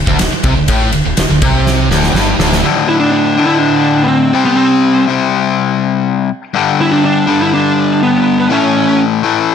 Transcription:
0.07 fingered electric bass D1, overdriven electric guitar D2, kick
0.19 fingered electric bass D1, overdriven electric guitar D2, snare, ride
0.32 muted overdriven electric guitar stroke, muted distorted electric guitar stroke, muted fingered electric bass stroke
0.44 fingered electric bass C2, overdriven electric guitar C3, kick, ride
0.56 fingered electric bass D1, overdriven electric guitar D2
0.68 fingered electric bass A1, overdriven electric guitar A2, kick, ride
0.92 fingered electric bass D1, overdriven electric guitar D2, ride
1.05 fingered electric bass D1, overdriven electric guitar D2
1.17 fingered electric bass D1, overdriven electric guitar D2, snare, ride
1.29 fingered electric bass D1, overdriven electric guitar D2
1.42 fingered electric bass C2, overdriven electric guitar C3, kick, ride
1.67 snare
1.89 fingered electric bass D1, overdriven electric guitar D2, snare
2.03 snare
2.14 fingered electric bass G1, overdriven electric guitar G2, snare
2.38 fingered electric bass D1, overdriven electric guitar D2, snare
2.53 snare
2.63 overdriven electric guitar D2 A2 D3
2.89 lead electric guitar E4
3.00 lead electric guitar D4
3.12 lead electric guitar D4
3.37 overdriven electric guitar D2 A2 D3
3.47 lead electric guitar E4
3.59 lead electric guitar D4
4.03 lead electric guitar B3
4.08 lead electric guitar C4
4.33 overdriven electric guitar C3 G3 C4
4.45 lead electric guitar B3
4.57 lead electric guitar C4
5.07 overdriven electric guitar C3 G3 C4
6.54 overdriven electric guitar G2 D3 G3
6.81 lead electric guitar E4
6.92 lead electric guitar D4
7.05 lead electric guitar D4
7.27 overdriven electric guitar G2 D3 G3
7.42 lead electric guitar E4
7.54 lead electric guitar D4
8.03 lead electric guitar B3
8.39 lead electric guitar B3
8.49 overdriven electric guitar A2 E3 A3, lead electric guitar C#4
9.23 overdriven electric guitar A2 E3 A3

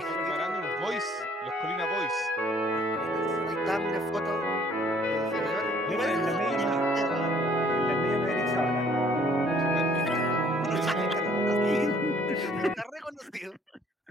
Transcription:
0.02 flugelhorn E4, trumpet E5
0.33 flugelhorn F#4
0.62 flugelhorn G#4, trumpet B4
0.91 trumpet D#5
1.20 flugelhorn G#4, trumpet E5
1.49 trumpet F#5
1.78 flugelhorn B4, trumpet G#5
2.08 flugelhorn B4
2.38 bass trombone A2, flugelhorn A4, trumpet C#5
2.67 trumpet E5
2.96 bass trombone E2, flugelhorn A4, trumpet C#5
3.25 trumpet A4
3.54 bass trombone E2, trumpet G#4, flugelhorn B4
3.84 flugelhorn B4
4.13 flugelhorn G#4, trumpet C#5
4.42 bass trombone F#2, trumpet B4
4.72 bass trombone A2, flugelhorn E4, trumpet A4
5.02 trumpet B4
5.32 bass trombone E2, flugelhorn A4, trumpet C#5
5.39 trumpet B4
5.47 trumpet C#5
5.61 bass trombone G#2
5.91 bass trombone A2, flugelhorn F#4, trumpet C#5
6.21 bass trombone B2
6.50 bass trombone C#3, flugelhorn E4, trumpet E5
6.81 trumpet E5
7.09 bass trombone G#2, euphonium E3, flugelhorn G#4, trumpet B4
7.39 bass trombone B2
7.68 bass trombone F#2, euphonium B2, trumpet B4
7.98 bass trombone E2
8.27 bass trombone D#2, euphonium B2, flugelhorn F#4, trumpet D#5
8.57 trumpet F#5
8.87 bass trombone G#2, flugelhorn D#4
9.17 bass trombone F#2, euphonium C#3
9.47 bass trombone E2, euphonium E3, trumpet G#5
9.77 bass trombone F#2
10.06 bass trombone G#2, euphonium B2, flugelhorn E4, trumpet E5
10.36 euphonium D#3
10.65 bass trombone G#2, euphonium E3, flugelhorn G#4, trumpet B4
10.95 euphonium F#3
11.25 bass trombone B2, euphonium G#3, flugelhorn E4
11.56 bass trombone B2
11.86 bass trombone D#3, euphonium F#3, trumpet B4
12.17 bass trombone G#2
12.46 bass trombone A2, euphonium F#3, trumpet F#4

